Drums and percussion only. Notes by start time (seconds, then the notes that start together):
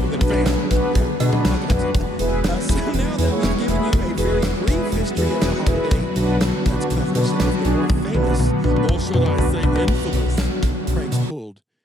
0.21 kick, closed hi-hat
0.46 snare, closed hi-hat
0.71 kick, closed hi-hat
0.95 kick, closed hi-hat
1.20 closed hi-hat, cowbell
1.33 mid tom
1.45 snare, closed hi-hat
1.70 kick, closed hi-hat, mid tom
1.94 kick, closed hi-hat
2.19 closed hi-hat
2.44 snare, closed hi-hat
2.69 kick, closed hi-hat
2.94 closed hi-hat
3.18 closed hi-hat
3.43 snare, closed hi-hat
3.68 closed hi-hat
3.93 kick, closed hi-hat
4.18 closed hi-hat
4.42 snare, closed hi-hat
4.67 kick, closed hi-hat
4.92 closed hi-hat
5.17 closed hi-hat
5.42 snare, closed hi-hat
5.67 kick, closed hi-hat
5.91 kick, closed hi-hat
6.16 closed hi-hat
6.41 snare, closed hi-hat
6.66 kick, closed hi-hat
6.90 closed hi-hat
7.15 closed hi-hat
7.40 snare, closed hi-hat
7.65 closed hi-hat
7.90 kick, high tom
8.14 high tom
8.27 high tom
8.39 mid tom
8.64 mid tom
8.76 mid tom
8.89 kick, mid tom
9.14 mid tom
9.26 mid tom
9.38 floor tom
9.63 floor tom
9.76 floor tom
9.88 kick, crash
10.13 closed hi-hat
10.37 snare, closed hi-hat
10.63 kick, closed hi-hat
10.87 closed hi-hat
11.12 closed hi-hat